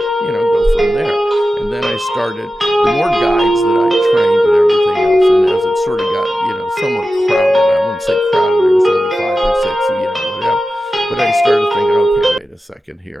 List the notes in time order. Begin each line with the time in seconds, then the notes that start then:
0.01 A#4
0.53 G#4
0.79 F4 G#4
1.05 G#4
1.31 A#4
1.83 C5
2.09 A#4
2.61 G#4
2.87 F4
3.13 F4 G#4
3.39 A#4
3.91 A#4 C5
4.17 A#4
4.45 G#4
4.70 G#4
4.95 F4 F#4
5.22 G#4
5.47 A#4
5.99 C5
6.25 A#4
6.77 G#4
7.03 F#4
7.28 G#4 C#5
7.55 A#4
8.07 A#4 C5
8.33 G#4 A#4
8.59 F#4
8.85 G#4 A#4
9.11 F4 C5
9.37 G#4
9.63 A#4
10.15 C5
10.42 A#4
10.93 G#4
11.19 F4
11.45 G#4
11.71 A#4
12.23 C5